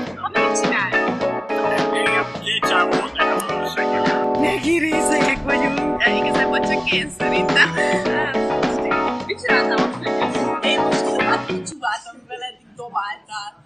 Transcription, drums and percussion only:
0.07 kick, closed hi-hat, muted conga
0.36 open hi-hat, muted conga, low conga
0.51 closed hi-hat
0.63 snare, clap, closed hi-hat, high conga
0.79 closed hi-hat
0.92 open hi-hat
1.08 high conga
1.21 kick, closed hi-hat, muted conga
1.49 open hi-hat
1.78 snare, clap, closed hi-hat, high conga
2.07 kick, open hi-hat, muted conga
2.35 kick, closed hi-hat, muted conga
2.64 kick, open hi-hat, muted conga, low conga
2.80 closed hi-hat
2.93 snare, clap, closed hi-hat, high conga
3.08 closed hi-hat
3.21 open hi-hat
3.36 high conga
3.49 kick, closed hi-hat, muted conga
3.77 open hi-hat
4.06 snare, clap, closed hi-hat, high conga
4.35 kick, open hi-hat, muted conga
4.63 kick, closed hi-hat, muted conga
4.92 open hi-hat, muted conga, low conga
5.20 snare, clap, closed hi-hat, high conga
5.36 closed hi-hat
5.50 open hi-hat
5.64 high conga
5.77 kick, closed hi-hat, muted conga
6.06 open hi-hat
6.35 snare, clap, closed hi-hat, high conga
6.63 kick, open hi-hat
6.92 kick, closed hi-hat, muted conga
7.20 kick, open hi-hat, muted conga, low conga
7.36 closed hi-hat
7.49 snare, clap, closed hi-hat, high conga
7.64 closed hi-hat
7.77 open hi-hat
7.93 high conga
8.05 kick, closed hi-hat, muted conga
8.34 open hi-hat
8.63 snare, clap, closed hi-hat, high conga
8.92 kick, open hi-hat, muted conga
9.20 kick, closed hi-hat, muted conga
9.49 open hi-hat, muted conga, low conga
9.65 closed hi-hat
9.78 snare, clap, closed hi-hat, high conga
9.93 closed hi-hat
10.07 open hi-hat
10.22 high conga
10.35 kick, closed hi-hat, muted conga
10.63 open hi-hat
10.92 snare, clap, closed hi-hat, high conga
11.21 kick, open hi-hat, muted conga
11.50 kick, closed hi-hat, muted conga

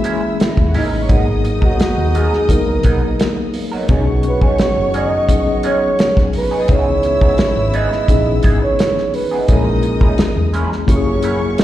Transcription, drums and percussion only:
0.04 closed hi-hat
0.40 snare, closed hi-hat
0.57 kick
0.74 open hi-hat
1.09 kick, closed hi-hat
1.45 closed hi-hat
1.62 kick
1.80 snare, closed hi-hat
2.15 closed hi-hat
2.33 snare
2.49 kick, closed hi-hat
2.83 kick, closed hi-hat
3.20 snare, closed hi-hat
3.54 open hi-hat
3.89 kick, closed hi-hat
4.23 closed hi-hat
4.42 kick
4.58 snare, closed hi-hat
4.94 closed hi-hat
5.29 kick, closed hi-hat
5.63 closed hi-hat
5.99 snare, closed hi-hat
6.17 kick, snare
6.33 open hi-hat
6.68 kick, closed hi-hat
7.03 closed hi-hat
7.21 kick
7.38 snare, closed hi-hat
7.74 closed hi-hat
7.92 snare
8.08 kick, closed hi-hat
8.43 kick, closed hi-hat
8.79 snare, closed hi-hat
8.98 snare
9.14 open hi-hat
9.48 kick, closed hi-hat
9.83 closed hi-hat
10.01 kick
10.18 snare, closed hi-hat
10.54 closed hi-hat
10.72 snare
10.88 kick, closed hi-hat
11.22 closed hi-hat
11.58 snare, closed hi-hat

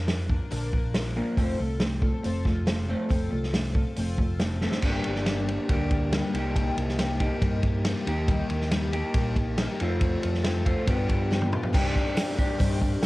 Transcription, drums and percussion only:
0.08 snare, open hi-hat
0.30 kick
0.51 open hi-hat
0.73 kick
0.94 snare, open hi-hat
1.37 kick, open hi-hat
1.80 snare, open hi-hat
2.02 kick
2.24 open hi-hat
2.45 kick, snare
2.67 snare, open hi-hat
3.10 kick, open hi-hat
3.43 snare
3.54 snare, open hi-hat
3.75 kick
3.96 open hi-hat
4.18 kick
4.40 snare, open hi-hat
4.61 snare
4.72 snare
4.82 kick, crash
5.04 ride
5.15 snare
5.26 snare, ride
5.48 ride
5.69 kick, ride
5.91 kick, ride
6.13 snare, ride
6.35 ride
6.56 kick, ride
6.78 ride
6.89 snare
6.99 snare, ride
7.20 kick, ride
7.42 kick, ride
7.63 kick, ride
7.85 snare, ride
8.07 ride
8.28 kick, ride
8.50 ride
8.61 snare
8.71 snare, ride
8.93 ride
9.14 kick, ride
9.36 kick, ride
9.58 snare, ride
9.80 ride
10.01 kick, ride
10.23 ride
10.34 snare
10.44 snare, ride
10.66 kick, ride
10.87 kick, ride
11.09 kick, ride
11.32 snare
11.42 high tom
11.53 mid tom
11.63 floor tom
11.74 kick, crash, tambourine
11.86 tambourine
11.96 kick, snare, tambourine
12.07 tambourine
12.17 snare, open hi-hat, tambourine
12.39 kick, tambourine
12.60 kick, open hi-hat, tambourine
12.71 tambourine
12.82 kick, tambourine
12.93 tambourine
13.03 snare, open hi-hat

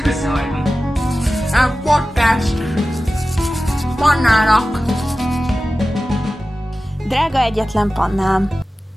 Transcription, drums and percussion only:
0.05 kick, closed hi-hat
0.36 kick, closed hi-hat
0.66 snare, closed hi-hat
0.96 kick, closed hi-hat
1.26 kick, closed hi-hat
1.57 kick, closed hi-hat
1.87 snare, closed hi-hat
2.17 kick, closed hi-hat
2.47 kick, snare, closed hi-hat
2.77 snare, closed hi-hat
3.07 kick, closed hi-hat
3.37 kick, closed hi-hat
3.68 kick, snare, closed hi-hat
3.98 closed hi-hat
4.28 kick, closed hi-hat
4.59 closed hi-hat
4.89 snare, closed hi-hat
5.19 closed hi-hat
5.49 kick, snare
5.79 snare
5.95 snare
6.10 snare
6.25 snare

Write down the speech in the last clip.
Összehajtom. A podcast. Pannának. Drága egyetlen pannám.